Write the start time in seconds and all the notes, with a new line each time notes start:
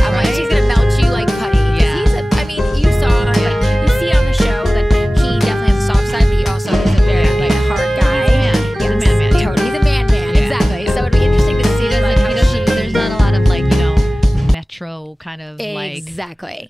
Already playing: C5 C7
0.00 G#1 G3 G4, tambourine
0.12 snare
0.24 A#4 A#6, snare, clap, closed hi-hat, tambourine
0.50 G1 G#3 G4 G#4 C5 G#6, open hi-hat
0.75 G#1 G#3 G4 G#4 C5 G#6, kick, closed hi-hat
1.02 F4 F6, kick, closed hi-hat, tambourine
1.16 A#1
1.28 G4 G6, snare, clap, closed hi-hat, tambourine
1.53 G#1, kick, snare, closed hi-hat, tambourine
1.78 G#4 G#6, kick, closed hi-hat, tambourine
1.94 muted upright bass stroke
2.06 G1, kick, closed hi-hat, tambourine
2.32 A#1, snare, clap, closed hi-hat, tambourine
2.57 D#1 G#3 G4 C5, open hi-hat
2.71 E1
2.83 F1 G#3 F4 G#4 D#5 G#6, kick, closed hi-hat
3.09 C4 C5, kick, closed hi-hat, tambourine
3.23 G#1
3.33 G#3 G#4 A#6, snare, clap, closed hi-hat, tambourine
3.38 A#4
3.60 G1 C5 C7, snare, closed hi-hat, tambourine
3.87 C5 C7, kick, closed hi-hat, tambourine
4.00 muted upright bass stroke
4.11 F1 F3 F4, kick, closed hi-hat, tambourine
4.38 A#4 A#6, snare, clap, closed hi-hat, tambourine
4.63 E1 G#3 F4 D#5 G#6, closed hi-hat
4.68 G#4
4.90 F1 G#3 F4 G#4 D#5 G#6, kick, closed hi-hat, tambourine
5.17 F4 F6, kick, closed hi-hat, tambourine
5.29 G#1
5.41 G4 G6, snare, clap, closed hi-hat, tambourine
5.68 G1, kick, closed hi-hat, tambourine
5.94 G#4 G#6, kick, closed hi-hat, tambourine
6.08 muted upright bass stroke, snare
6.20 F1, kick, closed hi-hat, tambourine
6.46 G#1, clap, tambourine
6.71 F#1 G#3 F4 D#5, snare, tambourine
6.85 G1, snare
6.98 G#1 G#3 G#4 B4 G#6, kick, tambourine, splash
7.06 C5
7.24 C4 C5, kick, closed hi-hat, tambourine
7.37 C2
7.50 G#3 G#4, snare, clap, closed hi-hat, tambourine
7.76 A#1 C5 C7, closed hi-hat, tambourine
8.01 C5 C7, kick, closed hi-hat, tambourine
8.16 muted upright bass stroke
8.27 G#1 G3 G4, kick, closed hi-hat, tambourine
8.41 snare
8.54 A#4 A#6, snare, clap, closed hi-hat, tambourine
8.74 G4 G6
8.80 G1 G#3 G4 G#4 C5 G#6, closed hi-hat, tambourine
9.05 G#1 G#3 G4 G#4 C5 G#6, kick, closed hi-hat
9.31 F4 F6, kick, closed hi-hat, tambourine
9.45 A#1
9.57 G4 G6, snare, clap, closed hi-hat, tambourine
9.82 G#1, kick, closed hi-hat, tambourine
10.08 G#4 G#6, kick, closed hi-hat, tambourine
10.22 muted upright bass stroke
10.35 G1, kick, closed hi-hat, tambourine
10.60 A#1, snare, clap, closed hi-hat, tambourine
10.86 D#1 G#3 G4 C5, closed hi-hat, tambourine
11.00 E1
11.12 F1 F3 D#4 G4 G#4 G#6, kick, closed hi-hat, tambourine
11.20 G#4
11.38 C4 C5, kick, closed hi-hat, tambourine
11.52 G#1
11.63 G#3 G#4 A#4 A#6, snare, clap, closed hi-hat, tambourine
11.90 G1 C5 C7, closed hi-hat, tambourine
12.16 kick, closed hi-hat, tambourine
12.28 muted upright bass stroke, snare
12.41 F1 F3 F4, kick, closed hi-hat, tambourine
12.67 C5 C7, snare, clap, closed hi-hat, tambourine
12.94 G1 F3 D#4 G4 A#4 A#6, open hi-hat
13.19 G#1 F3 C4 G#4 G#6, kick, closed hi-hat, tambourine
13.46 kick, closed hi-hat, tambourine
13.58 C2
13.71 snare, clap, closed hi-hat, tambourine
13.97 A#1, kick, snare, closed hi-hat, tambourine
14.23 G#1, kick, closed hi-hat, tambourine
14.35 C2, snare
14.49 kick, closed hi-hat, tambourine